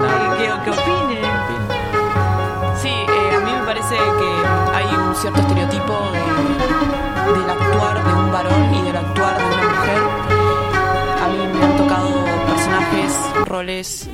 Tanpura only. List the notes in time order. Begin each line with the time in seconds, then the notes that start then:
Already playing: C#2 G#2 C#3
0.41 C#3
0.99 C#2
1.55 G#2
2.11 C#3
2.67 C#3
3.24 C#2
3.80 G#2
4.36 C#3
4.91 C#3
5.34 G#2
5.90 C#3
6.45 C#3
7.00 C#2
7.56 G#2
8.10 C#3
8.67 C#3
9.22 C#2
9.77 G#2
10.30 C#3
10.85 C#3
11.38 C#2
11.92 G#2
12.46 C#3
13.01 C#3